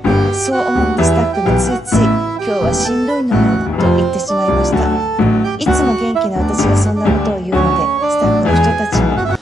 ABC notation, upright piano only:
X:1
M:4/4
L:1/16
Q:1/4=128
K:D
V:1 name="Upright piano" clef=bass
[G,,,G,,D,G,_B,G]2 z4 [D,,D,G,B,G]2 [E,,E,G,=B,G]2 z2 [B,,,B,,E,G,B,G]2 z2 | [A,,,A,,C,A,B,E]2 z4 [E,,,E,,C,A,B,E]2 z4 [A,,,A,,C,A,B,E]2 z/2 D,,/2 _E,,/2 =E,,/2 | [=F,,=C,=F,A,=F]2 z4 [=C,,C,F,A,F]2 [D,,D,^F,A,^F]2 z2 [A,,,A,,D,F,A,F]2 z2 | [D,,D,A,B,F]2 z4 [D,,D,A,B,F]2 [G,,,G,,D,G,A,G]2 z2 [D,,D,G,A,G]2 z2 |
[D,,D,F,A,F]2 z4 [A,,,A,,D,F,A,F]2 [E,,E,^G,B,^G]2 z2 [B,,,B,,E,G,B,G]2 z/2 F,,,/2 =G,,,/2 z/2 |]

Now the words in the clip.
そう思ってスタッフについつい今日はしんどいのよと言ってしまいました。いつも元気な私がそんなことを言うのでスタッフの人たちも